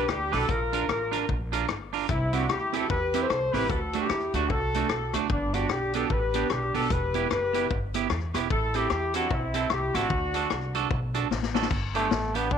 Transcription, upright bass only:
0.09 0.29 D2 medium
0.33 0.47 B1 medium
0.49 0.83 A#1 medium
0.89 1.23 A1 medium
1.29 1.63 A#1 medium
1.70 2.04 G1 medium
2.09 2.43 C2 loud
2.50 2.84 D2 medium
2.90 3.24 E2 medium
3.30 3.50 C2 medium
3.54 3.67 A1 medium
3.70 4.04 D2 loud
4.10 4.30 E2 medium
4.34 4.47 D2 medium
4.50 4.84 C2 medium
4.90 5.10 B1 medium
5.14 5.27 D2 medium
5.30 5.64 G1 loud
5.71 6.04 B1 medium
6.10 6.44 A1 medium
6.51 6.71 B1 medium
6.75 6.88 B1 medium
6.91 7.25 E1 loud
7.31 7.65 F#1 medium
7.71 8.05 G1 medium
8.11 8.31 E2 medium
8.34 8.48 E1 medium
8.51 8.85 A1 loud
8.91 9.25 E2 medium
9.31 9.65 B1 medium
9.71 9.91 C2 medium
9.94 10.08 A1 medium
10.10 10.45 D2 loud
10.52 10.85 C2 medium
10.91 11.25 B1 loud
11.31 11.65 A1 medium
11.71 12.05 G1 loud
12.11 12.52 A1 medium
12.52 12.58 B1 loud

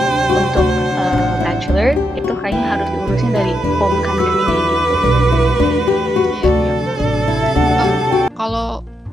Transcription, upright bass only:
0.00 0.41 D2 medium
0.57 1.03 D2 loud
1.12 1.58 A1 medium
1.69 2.37 D2 medium
2.52 2.98 E2 medium
3.07 3.53 B1 medium
3.64 4.33 E2 medium
4.48 4.94 E2 loud
5.04 5.50 B1 medium
5.60 6.29 E2 medium
6.44 6.89 D2 loud
7.00 7.46 A1 medium
7.56 8.24 D2 medium

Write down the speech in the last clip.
untuk uh, bachelor, itu kayaknya harus diurusnya dari home country-nya gitu. Hmm, iya iya. Oh. Kalau